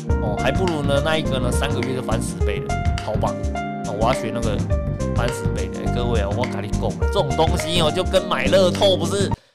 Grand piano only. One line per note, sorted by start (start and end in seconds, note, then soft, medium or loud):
0.09 0.39 A#4 loud
0.37 0.97 F5 loud
0.95 1.25 D5 loud
1.25 1.55 C5 medium
1.53 2.07 A#4 loud
2.40 2.70 G#4 loud
2.69 3.29 F5 loud
3.27 3.57 D5 medium
3.55 4.09 F5 loud
4.13 4.56 D5 loud
4.70 5.00 D5 loud
4.99 5.29 C5 medium
5.28 5.88 A#4 medium
5.86 6.40 F5 medium
7.02 7.32 A#4 loud
7.30 7.60 F5 loud
7.58 7.80 D#5 loud
7.81 7.88 G5 medium
7.87 8.17 F5 medium
8.15 8.99 D#5 medium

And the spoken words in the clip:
哦，还不如呢那一个呢，三个月就翻十倍的，超棒，啊，我要学那个。翻十倍的，各位啊，我跟你讲了，这种东西哦，就跟买乐透不是